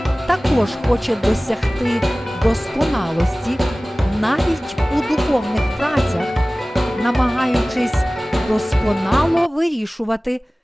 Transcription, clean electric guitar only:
X:1
M:4/4
L:1/8
Q:"Swing" 1/4=152
K:G
V:1 name="Clean electric guitar"
e z6 z | G A B B G4- | G6 z2 | A B3 d e e f |
A B2 B d e2 f | F A3 A3 d |]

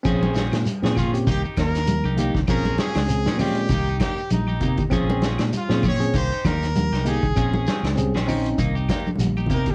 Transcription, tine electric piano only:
X:1
M:4/4
L:1/16
Q:"Swing 16ths" 1/4=98
K:Bbdor
V:1 name="Tine electric piano"
[CDA]2 z3 [CDA] z [CDG] z6 [B,EG] z | [CDA]2 z2 [CDA] z [A,CD]2 z6 z [EG] | [CDA]2 z3 [CDA] z [CDA] z6 [B,EG] z | [CDA]2 z2 [CDA] z [CDE]2 z6 z [EG] |]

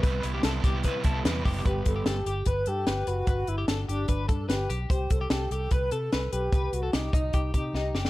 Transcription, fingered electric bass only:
X:1
M:4/4
L:1/16
Q:1/4=148
K:G
V:1 name="Fingered electric bass" clef=bass
C,,2 C,,2 C,,2 C,,3 z C,,2 E,,2 F,,,2 | G,,,2 G,,,2 G,,,2 G,,,2 G,,,2 G,,2 G,,,2 F,,,2 | G,,,2 G,,,2 G,,,2 G,,,2 G,,,2 G,,2 G,,,2 B,,,2 | C,,2 C,,2 C,,2 C,,2 C,,2 C,2 C,,2 B,,,2 |
C,,2 C,,2 C,,2 C,,2 C,,2 C,2 C,,2 F,,,2 |]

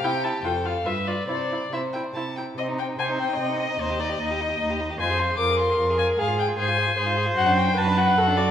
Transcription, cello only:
X:1
M:3/4
L:1/8
Q:1/4=149
K:C
V:1 name="Cello" clef=bass
C,2 F,,2 G,,2 | C,2 C,2 C,2 | [K:Fdor] C,2 C,2 C,2 | E,,2 E,,2 E,,2 |
F,,2 F,,2 F,,2 | A,,2 A,,2 A,,2 | [K:Dmix] F,,2 F,,2 F,,2 |]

